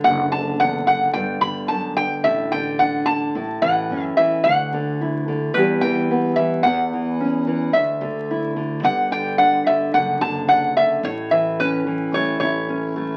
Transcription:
<<
  \new Staff \with { instrumentName = "Resonator guitar played with a steel bar" } { \time 4/4 \key d \major \tempo 4 = 109 fis''8 a''8 fis''8 fis''8 g''8 b''8 a''8 g''8 | e''8 g''8 fis''8 a''4 fis''4 e''8 | fis''2 b'8 g''4 e''8 | fis''2 e''4. r8 |
fis''8 g''8 fis''8 e''8 fis''8 a''8 fis''8 e''8 | cis''8 e''8 b'4 cis''8 cis''4. | }
  \new Staff \with { instrumentName = "Nylon-string guitar" } { \clef bass \time 4/4 \key d \major << { r1 | r4 d'4 r4 cis'4 | r4 e'4 <e g b g'>4 b4 | r4 cis'4 r4 e'4 |
r4 d'4 r4 d'4 | r4 cis'4 a8 e'8 cis'8 a8 | } \\ { <fis, d>8 d8 e,8 fis,8 g,8 d8 fis,8 g,8 | a,8 d4 d8 a,8 e4 e8 | d,8 d4 d8 e,8 e4 e8 | e,8 e4 e8 d,8 d4 d8 |
g,8 d4 d8 fis,8 d4 d8 | a,8 e4 e2~ e8 | } >> }
  \new Staff \with { instrumentName = "Upright bass" } { \clef bass \time 4/4 \key d \major fis,,2 g,,8 g,,4. | a,,2 a,,8 a,,8 fis,8 e,8 | d,2 e,8 e,4. | e,2 d,8 d,4. |
g,,2 fis,,8 fis,,4. | a,,2 a,,8 a,,4. | }
>>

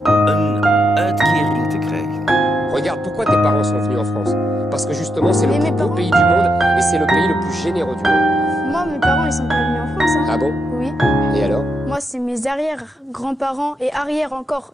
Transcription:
\new Staff \with { instrumentName = "Grand piano" } { \time 3/4 \key aes \mixolydian \tempo 4 = 61 << { <ees'' ees'''>8 <f'' f'''>8 <bes'' bes'''>4 <aes'' aes'''>4 | <ees'' ees'''>2~ <ees'' ees'''>8 r8 | <f'' f'''>8 <g'' g'''>8 <bes'' bes'''>4 <g'' g'''>4 | <ges'' ges'''>8 <aes'' aes'''>8 <bes'' bes'''>4 <aes'' aes'''>4 | } \\ { aes,4 ees4 <c' f'>4 | aes,4 <c' f'>4 <aes, f bes ees' g'>4 | f,4 g4 <ees' g'>4 | ees,4 <ees' f'>4 <des, aes des' ees' f'>4 | } >> }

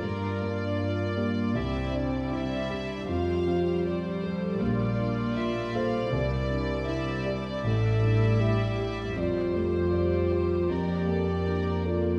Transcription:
<<
  \new Staff \with { instrumentName = "Violin section" } { \time 4/4 \key f \major \tempo 4 = 79 d''1 | c''2 d''2~ | d''1 | c''2 d''2 | }
  \new Staff \with { instrumentName = "Violin section" } { \time 4/4 \key f \major bes'8 d''4. e''8 d''8 e''4 | f''4 d''8 c''8 d''4 e''8 f''8 | d''4 e''8 d''8 e''2 | d''8 c''8 d''8 c''8 bes'8 a'8 bes'8 d''8 | }
  \new Staff \with { instrumentName = "Alto flute" } { \time 4/4 \key f \major d'4. bes8 c'4. d'8 | f'4. a'8 bes'4. c''8 | bes'4. r8 a'4 g'4 | f'2 g'4. f'8 | }
  \new Staff \with { instrumentName = "Viola section" } { \time 4/4 \key f \major << { f'2 e'2 | g'2 f'2 | e'1 | g'1 | } \\ { bes2 g2 | g1 | g1~ | g2 bes2 | } >> }
  \new Staff \with { instrumentName = "Grand piano" } { \time 4/4 \key f \major g,8 bes8 f'8 g'8 c,8 d'8 e'8 g'8 | f,8 c'8 g'8 a'8 bes,,8 d'8 f'8 a'8 | c,8 d'8 e'8 g'8 a,,8 d'8 e'8 g'8 | f,8 a8 f'8 g'8 f,8 bes8 d'8 a'8 | }
  \new Staff \with { instrumentName = "Cello section" } { \clef bass \time 4/4 \key f \major g,2 c2 | f,2 bes,2 | c2 a,2 | f,1 | }
>>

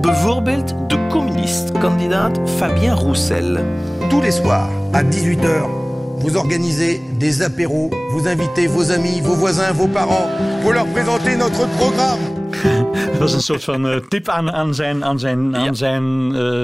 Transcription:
\new Staff \with { instrumentName = "Nylon-string guitar" } { \clef bass \time 3/4 \key c \major \tempo 4 = 69 << { f''4 c''4 a'4 | d''4. c''8 b'4 | b'4 c''4. b'8 | c''4 d''4 e''4 |
d''4 c''4 g'8 c''8 | } \\ { f,8 c8 <f a>8 f8 <f a>8 c8 | f,8 d8 <f a>8 f8 g,8 <f g>8 | <c e g>2. | \tuplet 3/2 { c8 g8 e'8 g8 e8 g8 e'8 g8 e8 } |
\tuplet 3/2 { e8 g8 e'8 g8 e8 g8 e'8 g8 e8 } | } >> }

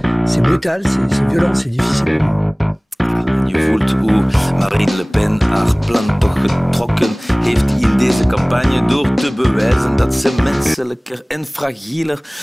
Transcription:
<<
  \new Staff \with { instrumentName = "Slap bass" } { \clef bass \time 4/4 \key bes \dorian \tempo 4 = 112 bes,,8. c,16 r8 c,8 des,8 c,8 r16 bes,,16 des,16 ees,16 | aes,,8. aes,,16 r8 bes,,8 c,8 ees,8 c,8 c,8 | f,,8. aes,,16 r8 aes,,8 bes,,8 aes,,8 r16 g,,16 f,,16 c,16 | f,,8. aes,,16 r8 bes,,8 des,8 c,8 ces,8 f,,8 |
bes,,8. c,16 r8 c,8 des,8 c,8 r16 bes,,16 des,16 ees,16 | }
  \new DrumStaff \with { instrumentName = "Drums" } \drummode { \time 4/4 r4 r4 r4 r4 | r4 r4 r4 r4 | <hh bd>8 hh8 <hh sn>8 <hh bd>8 <hh bd>16 sn16 <hh bd>16 sn16 <hh sn>8 <hh bd>8 | hh8 hh8 <hh sn>8 <hh bd>16 sn16 <hh bd>16 sn16 <hh bd>8 <hh sn>16 bd16 hh8 |
<hh bd>8 hh8 <hh sn>8 <hh bd>16 sn16 <hh bd>8 <hh bd>16 sn16 <hh sn>16 bd16 <hh sn>8 | }
>>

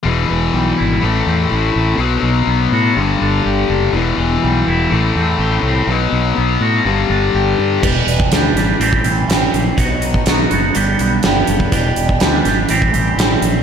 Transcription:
<<
  \new Staff \with { instrumentName = "Clean electric guitar" } { \time 4/4 \key e \minor \tempo 4 = 123 e,8 e8 g8 e'8 a,8 c'8 e'8 c'8 | b,8 fis8 b8 fis'8 g,8 d'8 g'8 d'8 | e,8 e8 g8 e'8 a,8 c'8 g'8 c'8 | b,8 fis8 b8 fis'8 g,8 d'8 g'8 d'8 |
<e, b, e g d' g'>4 <e g d' g'>8 <e g d' g'>8 <a, e g c' g'>8 <g c' g'>8 <a, e g c' g'>4 | <b, fis b dis' fis'>4 <fis b dis' fis'>8 <b dis' fis'>8 <g, d g b d' g'>8 <g b d' g'>8 <g, d g b d' g'>4 | <e, b, e g d' g'>4 <e g d' g'>8 <e g d' g'>8 <a, e g c' g'>8 <g c' g'>8 <a, e g c' g'>4 | }
  \new Staff \with { instrumentName = "Distorted electric guitar" } { \clef bass \time 4/4 \key e \minor <e, b, e>2 <a, e a>2 | <b, fis b>2 <g, d g>2 | <e, b, e>2 <a, e a>2 | <b, fis b>2 <g, d g>2 |
r1 | r1 | r1 | }
  \new Staff \with { instrumentName = "Fingered electric bass" } { \clef bass \time 4/4 \key e \minor e,,8 e,,8 b,,8 gis,,8 a,,8 e,8 a,,8 a,,8 | b,,8 b,,8 b,,8 a,8 g,,8 g,,8 g,,8 fis,,8 | e,,8 e,,8 b,,8 e,,8 a,,8 e,8 a,,8 c,8 | b,,8 b,,8 b,,8 a,8 g,,8 g,,8 g,,8 g,8 |
e,,8 e,,8 d,8 gis,,8 a,,8 a,,8 a,,8 ais,,8 | b,,4 b,,8 fis,,8 g,,8 b,,8 g,,8 fis,,8 | e,,8 e,,8 d,8 gis,,8 a,,8 a,,8 a,,8 ais,,8 | }
  \new DrumStaff \with { instrumentName = "Drums" } \drummode { \time 4/4 r4 r4 r4 r4 | r4 r4 r4 r4 | r4 r4 r4 r4 | r4 r4 r4 r4 |
<cymc bd>8 hh16 bd16 <hh sn>8 <hh sn>8 hh16 bd16 hh8 <hh sn>8 hh8 | <hh bd>8 hh16 bd16 <hh sn>8 hh8 hh8 hh8 <hh sn>8 hh16 bd16 | <hh bd>8 hh16 bd16 <hh sn>8 <hh sn>8 hh16 bd16 hh8 <hh sn>8 hh8 | }
>>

